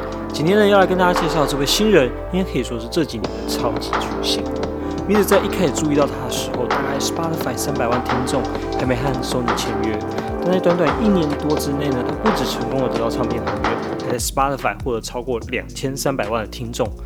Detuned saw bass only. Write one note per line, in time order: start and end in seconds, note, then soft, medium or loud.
0.00 0.29 A1 medium
0.30 0.46 A1 loud
0.47 0.81 A1 loud
0.81 1.50 A1 loud
1.68 1.86 C2 medium
3.24 3.58 A1 loud
3.59 4.27 A1 loud
4.46 4.79 C2 medium
4.81 5.49 A1 loud
5.50 5.83 A1 medium
5.84 6.01 A1 loud
6.02 6.35 A1 loud
6.36 7.05 A1 loud
7.23 7.57 C2 medium
7.58 8.09 A1 medium
8.10 8.44 A1 loud
8.45 8.78 A1 loud
8.80 9.13 A1 loud
9.14 9.82 A1 loud
10.01 10.34 C2 loud
10.35 11.04 A1 medium
11.05 11.39 A1 medium
11.39 11.56 A1 loud
11.57 11.91 A1 loud
11.92 12.60 A1 medium
12.78 13.12 C2 medium
13.13 14.14 A1 loud